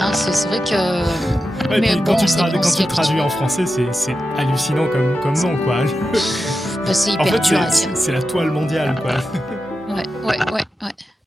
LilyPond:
<<
  \new Staff \with { instrumentName = "Violin" } { \time 6/8 \key g \major \tempo 4. = 92 d''2~ d''8 r8 | r16 c''8. d''8 e''4 d''8 | a'2~ a'8 r8 | r16 g'8. a'8 b'4 a'8 |
g'2~ g'8 r8 | r16 d''8. e''8 fis''4 e''8 | r16 c''8. d''8 e''4 d''8 | r16 b'8. c''8 d''8 b'8 a'8 | }
  \new Staff \with { instrumentName = "Viola" } { \time 6/8 \key g \major b'4. a'8 b'8 c''8 | b2. | c'8 d'8 e'8 d'8 fis'8 g'8 | a'4. fis'4. |
e'8 d'8 cis'8 d'8 e'8 d'8 | e'2. | fis'4. g'4. | e'4. fis'4. | }
  \new Staff \with { instrumentName = "Grand piano" } { \time 6/8 \key g \major d,8 g8 <g' b'>8 d,8 a8 <fis' a'>8 | g,8 d'8 g'8 b'8 d'8 b'8 | a,,8 fis8 <c' c''>8 b,,8 g8 <d' b'>8 | d,8 d'8 fis'8 a'8 d'8 a'8 |
e,8 g8 <cis' cis''>8 fis,8 a8 <d' a'>8 | c,8 c'8 <e' g'>8 fis,8 c'8 <e' a'>8 | b,,8 b8 <d' fis'>8 e,8 b8 <d' g'>8 | a,,8 c'8 <e' g'>8 d,8 c'8 <d' fis'>8 | }
  \new Staff \with { instrumentName = "Cello" } { \clef bass \time 6/8 \key g \major d'2~ d'8 r8 | r16 c8. d8 e4 d8 | a,2~ a,8 r8 | fis2. |
g4. a4. | g4. a4. | fis4. g4. | g4. fis4. | }
>>